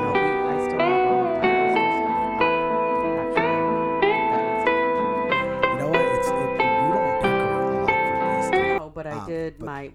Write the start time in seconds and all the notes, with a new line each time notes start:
Already playing: B1 D#3 B3 D#4 F#4 B4
0.11 F#3 B3 D#4 F#4
0.15 G4
0.27 B3 D#4 F#4
0.44 B2 B3 D#4
0.76 B3 F#4
0.92 B3 D#4 F#4
1.08 E1 F#3 B3 D#4 F#4
1.25 B3 D#4 F#4
1.30 E4
1.41 A1 A2 E3 A3 B3 C4 E4 F#4
1.73 E4 A4
1.90 B3 C4 E4
2.06 E3 A3 B3 C4 E4
2.22 B3 C4 E4
2.38 A2 E3 B3 C4 E4 B4
2.70 A3
2.87 B3 C4 E4
3.02 E1 E3 B3 C4 E4
3.19 B3 C4 E4
3.35 A1 A2 E3 B3 C4 E4 B4
3.68 A3
3.83 B3 C4 E4
3.99 E3 B3 C4 E4 A4
4.15 B3 C4 E4
4.32 A2 E3 A3 B3 C4 E4
4.65 E4 B4
4.80 B3 C4 E4
4.96 G1 E3 A3 B3 C4 E4
5.12 B3 C4 E4
5.28 C2 C3 E3 G3 C4 E4
5.32 C5
5.63 C4 C5
5.77 G3 C4 E4
5.93 E3 G3 C4 E4 B4
6.09 G3 C4 E4
6.25 C3 E3 G3 C4 E4
6.59 C4 A4
6.73 G3 C4 E4
6.89 G1 E3 G3 C4 E4
7.05 G3 C4 E4
7.22 C2 C3 E3 G3 C4 E4 G4
7.55 C4
7.70 G3 C4 E4
7.86 E3 G3 C4 E4 A4
8.03 G3 C4 E4
8.20 C3 E3 G3 C4 E4
8.53 C4 G4
8.68 G3 C4 E4